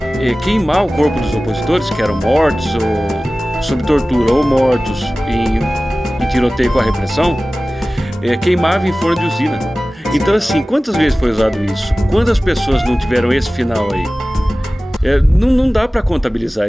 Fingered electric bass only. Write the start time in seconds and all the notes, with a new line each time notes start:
Already playing: E2
0.14 B1
0.88 E2
1.18 B1
1.33 A1
2.06 E2
2.50 E2
3.24 A1
3.68 D2
4.42 A1
4.87 G1
5.61 D2
6.05 C2
6.79 G2
7.23 C2
7.97 G2
8.42 F2
9.16 A2
9.60 B1
10.05 B1
10.19 B1
10.49 G1
10.93 G1
11.53 G2
11.97 G2
12.71 C2
13.01 D#2
13.16 F2
13.90 C2
14.35 F#1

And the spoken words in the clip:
é, queimar o corpo dos opositores que eram mortos ou sob tortura ou mortos em, em tiroteio com a repressão, é, queimava em forno de usina. Então, assim, quantas vezes foi usado isso? Quantas pessoas não tiveram esse final aí? É, não, não dá para contabilizar.